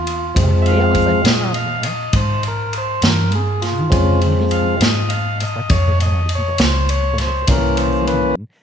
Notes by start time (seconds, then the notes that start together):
Already playing: E2 F4
0.07 ride
0.35 F2 F3 G#3 C4, kick, ride
0.62 E5, ride
0.67 F5
0.95 kick, ride
1.24 A#2 D#5, snare, ride
1.54 F5, ride
1.83 D#5, ride
2.13 G#2 C5, kick, ride
2.43 ride
2.48 A#4
2.73 ride
2.78 C5
3.02 G2 A#4, snare, ride
3.32 G#4, ride
3.62 F4, snare, ride
3.90 F2 F3 G#3 C4 C#4 F4, kick, ride
4.21 ride
4.51 F5, ride
4.80 G#2 D#5, snare, ride
5.09 F5, ride
5.40 D#5, ride
5.70 F2 C#5, kick, ride
6.00 D#5, ride
6.29 ride
6.35 C#5
6.58 C#2, snare, ride
6.64 C5
6.89 C#5, ride
7.18 C5, snare, ride
7.47 C2 E3 A#3 C#4 A#4, kick, ride
7.77 C5, ride
8.07 B4, ride